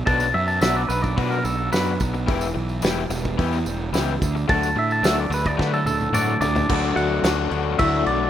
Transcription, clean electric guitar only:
0.07 A5
0.34 E5
0.48 A5
0.62 E5
0.76 D5
0.89 B4
1.02 D5
1.17 B4
1.30 A#4
1.44 A4
1.73 B4
4.50 A5
4.79 E5
4.92 A5
5.06 E5
5.20 D5
5.34 B4
5.46 D5
5.59 B4
5.74 A4
5.86 A4
6.14 A4 D5
6.41 D5
6.96 F#5
7.79 E5
8.07 D5

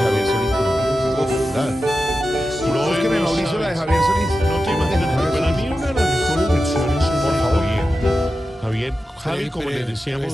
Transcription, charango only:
0.00 B4 D5 G5 B5
0.13 B4 D5 B5
0.27 G4 B4 D5 G5 B5
0.52 B4 D5 G5 B5
0.65 B4 D5 B5
0.77 E4 G4 C5 E5 G5
1.05 E4 C5 E5 G5
1.18 E4 C5 G5
1.30 E4 G4 C5 E5 G5
1.55 E4 C5 E5 G5
1.69 E4 C5 G5
1.82 A4 D5 F#5
2.08 A4 D5 F#5
2.20 D5 F#5
2.33 A4 D5 F#5
2.59 A4 D5 F#5
2.72 D5 F#5
2.84 E4 G4 C5 E5 G5
3.10 E4 C5 E5 G5
3.25 E4 C5 G5
3.36 E4 G4 C5 E5 G5
3.63 E4 C5 E5 G5
3.75 E4 C5 G5
3.87 G4 B4 D5 G5 B5
4.14 B4 D5 G5 B5
4.28 B4 D5 B5
4.40 G4 B4 D5 G5 B5
4.67 B4 D5 G5 B5
4.80 B4 D5 B5
4.92 E4 G4 C5 E5 G5
5.18 E4 C5 E5 G5
5.31 E4 C5 G5
5.44 E4 G4 C5 E5 G5
5.69 E4 C5 E5 G5
5.82 E4 C5 G5
5.96 A4 D5 F#5
6.20 A4 D5 F#5
6.35 D5 F#5
6.49 A4 D5 F#5
6.74 A4 D5 F#5
6.88 D5 F#5
7.01 E4 G4 B4 E5 G5
7.26 E4 B4 E5 G5
7.40 E4 B4 G5
7.54 E4 G4 B4 E5 G5
7.79 E4 B4 E5 G5
7.92 E4 B4 G5
8.03 E4 G4 B4 E5 G5

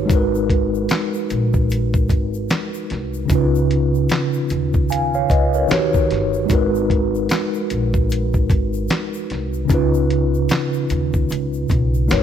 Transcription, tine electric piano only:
Already playing: D#3 D#4 F#4 G4 B4 C#5
0.05 G#3 D#4
0.10 F#4 A#4
0.15 B4
3.26 C#3 C#4
3.30 D#4 F4
3.35 B4
4.90 F5 G#5
5.15 C#5 F5
5.30 B4 D#5
5.55 A#4 C#5
5.68 D#3 D#4 F#4 G4 B4
5.73 C#5
6.46 G#3 D#4
6.50 F#4 A#4
6.55 B4
9.65 C#3 C#4
9.70 D#4 F4
9.75 B4
12.08 G#3 D#4 F#4 A#4 B4
12.12 C#5

